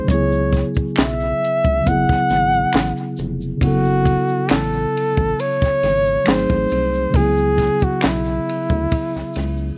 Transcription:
Already playing: G#4
0.04 C#3 F#3, kick, shaker
0.09 C#2 B3 E4 C#5, closed hi-hat
0.14 G#4
0.32 shaker
0.52 kick, snare, closed hi-hat, shaker
0.75 kick, shaker
0.96 B1 E5, finger snap, snare, clap, closed hi-hat, shaker
1.20 shaker
1.44 closed hi-hat
1.64 C#2, kick, shaker
1.81 C#3 F#3
1.86 F#1 B3 E4 F#5, kick, closed hi-hat, shaker
1.91 G#4
2.08 G#1, kick, snare, shaker
2.29 G#1, snare, closed hi-hat, shaker
2.52 shaker
2.73 A1, finger snap, snare, clap, closed hi-hat, shaker
2.97 shaker
3.17 F1, closed hi-hat, shaker
3.41 shaker
3.57 C#3 F#3, kick, shaker
3.62 F#1 B3 E4 F#4, ride
3.67 A4
3.85 shaker
4.05 kick, ride, shaker
4.28 shaker
4.49 A1 A4, finger snap, snare, clap, ride, shaker
4.73 shaker
4.97 ride
5.17 A1, kick, shaker
5.39 C#5, ride, shaker
5.62 G#1, kick, snare, shaker
5.82 G#1, snare, ride, shaker
6.06 shaker
6.24 G#1 F#3 A3 C4 D#4, finger snap, snare, clap, ride, shaker
6.29 G#4 C5
6.50 A1, kick, shaker
6.69 C2, ride, shaker
6.94 shaker
7.10 C#3 F#3
7.14 C#2 B3 E4 G#4, kick, ride, shaker
7.20 G#4
7.38 shaker
7.58 kick, snare, ride, shaker
7.80 F#4, kick, shaker
8.01 B1 E4, finger snap, snare, clap, ride, shaker
8.25 shaker
8.49 ride
8.69 D2, kick, shaker
8.91 kick, ride, shaker
9.14 C#2, snare, shaker
9.33 C#2, snare, ride, shaker
9.57 shaker

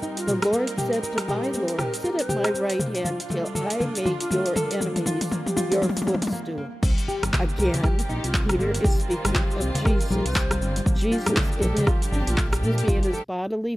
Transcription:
Already playing: G3 C4 D#4 A#4
0.02 D#4, cabasa
0.17 F4, closed hi-hat, cabasa
0.27 A#3, mid tom, cabasa
0.42 cross-stick, closed hi-hat, cabasa
0.53 A#3 A#4, cabasa
0.67 closed hi-hat, cabasa
0.78 G4, mid tom, cabasa
0.93 closed hi-hat, cabasa
1.03 A#4, cabasa
1.18 cross-stick, closed hi-hat, cabasa
1.28 G4, mid tom, cabasa
1.43 G4, cabasa
1.54 C4, cabasa
1.68 closed hi-hat, cabasa
1.78 G4 C5, cross-stick, mid tom, cabasa
1.83 A#4
1.94 closed hi-hat, cabasa
2.04 G4 A#4, cabasa
2.19 B4, closed hi-hat, cabasa
2.29 G4 C5, mid tom, cabasa
2.44 cross-stick, closed hi-hat, cabasa
2.54 C4, cabasa
2.70 closed hi-hat, cabasa
2.79 A#3 D4 F4, mid tom, cabasa
2.95 closed hi-hat, cabasa
3.05 F4, mid tom, cabasa
3.20 closed hi-hat, cabasa
3.30 A3, mid tom, cabasa
3.46 cabasa
3.55 A4, mid tom, cabasa
3.70 closed hi-hat, cabasa
3.80 A#3, mid tom, cabasa
3.95 closed hi-hat, cabasa
4.05 F4, mid tom, cabasa
4.20 F4, closed hi-hat, cabasa
4.31 A3, mid tom, cabasa
4.46 closed hi-hat, cabasa
4.56 A4 A#4, mid tom, cabasa
4.71 closed hi-hat, cabasa
4.81 A#3, mid tom, cabasa
4.96 closed hi-hat, mid tom, cabasa
5.06 F4, mid tom, cabasa
5.21 closed hi-hat, mid tom, cabasa
5.31 A#3, mid tom, cabasa
5.46 G4, mid tom, cabasa
5.57 F4, mid tom, cabasa
5.72 closed hi-hat, mid tom, cabasa
5.82 A#3, mid tom, cabasa
5.89 mid tom
5.97 closed hi-hat, mid tom, cabasa
6.02 mid tom
6.07 A#3, mid tom, cabasa
6.14 mid tom
6.22 closed hi-hat, mid tom, cabasa
6.27 mid tom
6.33 A#3
6.58 A#3
6.83 C2 D#3 G3 C4 G4, kick, crash, high conga, cabasa
6.98 closed hi-hat, cabasa
7.08 G4, cabasa
7.23 G1, cross-stick, closed hi-hat, high conga, cabasa
7.33 A#3, kick, clap, low conga, cabasa
7.49 cabasa
7.58 C2 A#4, cabasa
7.74 closed hi-hat, low conga, cabasa
7.83 G4, kick, cross-stick, high conga, cabasa
7.99 closed hi-hat, cabasa
8.09 A#1 D#4, cabasa
8.24 C2 F4, closed hi-hat, cabasa
8.34 A#3, kick, clap, cabasa
8.49 cross-stick, closed hi-hat, cabasa
8.59 G1 A#3 A#4, cabasa
8.74 closed hi-hat, cabasa
8.84 C2 F4 G4, kick, high conga, cabasa
9.00 closed hi-hat, cabasa
9.10 A#4, cabasa
9.25 G1, cross-stick, closed hi-hat, high conga, cabasa
9.35 G4, kick, clap, low conga, cabasa
9.50 G4, cabasa
9.60 C2 C4, cabasa
9.75 closed hi-hat, low conga, cabasa
9.85 G4 A#4, kick, cross-stick, cabasa
10.01 closed hi-hat, cabasa
10.11 A#1 G4 A#4, high conga, cabasa
10.25 C2 C5, closed hi-hat, cabasa
10.36 G4, kick, clap, cabasa
10.51 cross-stick, closed hi-hat, high conga, cabasa
10.61 G1 C4, cabasa
10.76 closed hi-hat, high conga, cabasa
10.86 A#1 F3 A#3 D4 G4, kick, high conga, cabasa
11.01 closed hi-hat, cabasa
11.12 F4, cabasa
11.26 A#2, cross-stick, closed hi-hat, high conga, cabasa
11.37 A3, kick, clap, low conga, cabasa
11.52 cabasa
11.62 A#1 A4, cabasa
11.77 closed hi-hat, low conga, cabasa
11.87 F4, kick, cross-stick, high conga, cabasa
12.02 closed hi-hat, cabasa
12.12 G1 D4, cabasa
12.27 A#1 F4, closed hi-hat, cabasa
12.37 A3, kick, clap, cabasa
12.53 cross-stick, closed hi-hat, cabasa
12.63 A#2 A3 A#4, cabasa
12.78 closed hi-hat, cabasa
12.88 A#1 F4, kick, high conga, cabasa
13.03 closed hi-hat, cabasa
13.13 A4, cabasa

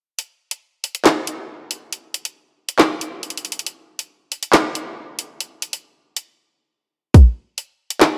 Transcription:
0.19 closed hi-hat
0.51 closed hi-hat
0.84 closed hi-hat
0.95 closed hi-hat
1.05 snare, clap, closed hi-hat
1.27 closed hi-hat
1.71 closed hi-hat
1.93 closed hi-hat
2.14 closed hi-hat
2.25 closed hi-hat
2.69 closed hi-hat
2.79 snare, clap
3.01 closed hi-hat
3.23 closed hi-hat
3.30 closed hi-hat
3.37 closed hi-hat
3.45 closed hi-hat
3.52 closed hi-hat
3.59 closed hi-hat
3.66 closed hi-hat
3.99 closed hi-hat
4.32 closed hi-hat
4.43 closed hi-hat
4.53 snare, clap, closed hi-hat
4.75 closed hi-hat
5.19 closed hi-hat
5.40 closed hi-hat
5.62 closed hi-hat
5.73 closed hi-hat
6.17 closed hi-hat
7.14 kick, closed hi-hat
7.58 closed hi-hat
7.90 closed hi-hat
8.01 snare, clap, closed hi-hat

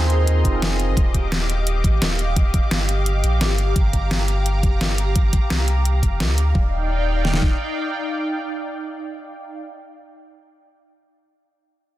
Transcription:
Already playing: D#2 C4 D#4 F4 G#4 A#4 C5 D#5 A#5 C6
0.10 closed hi-hat
0.27 closed hi-hat
0.43 F1 C4 D#4 F4 G#4 C5, kick, closed hi-hat
0.51 C4 D#4 F4 G#4
0.56 A#4
0.62 snare, closed hi-hat
0.80 closed hi-hat
0.88 G#1
0.97 D#1 G4 F5 D6, kick, closed hi-hat
1.14 kick, closed hi-hat
1.32 snare, closed hi-hat
1.50 closed hi-hat
1.67 closed hi-hat
1.84 A#1, kick, closed hi-hat
2.02 D#1, snare, closed hi-hat
2.19 closed hi-hat
2.36 kick, closed hi-hat
2.54 kick, closed hi-hat
2.71 G1, snare, closed hi-hat
2.89 closed hi-hat
3.06 closed hi-hat
3.24 A#1, closed hi-hat
3.41 G1, snare, closed hi-hat
3.58 A#5, closed hi-hat
3.76 G1, kick, closed hi-hat
3.93 kick, closed hi-hat
4.11 snare, closed hi-hat
4.28 closed hi-hat
4.46 closed hi-hat
4.63 F1, kick, closed hi-hat
4.81 G1, snare, closed hi-hat
4.98 closed hi-hat
5.16 kick, closed hi-hat
5.33 kick, closed hi-hat
5.50 C2, snare, closed hi-hat
5.68 closed hi-hat
5.85 closed hi-hat
6.03 F1, kick, closed hi-hat
6.20 D2, snare, closed hi-hat
6.38 closed hi-hat
6.55 D#1 D#4 D5 F5 G5, kick
7.25 snare
7.34 snare
7.42 kick

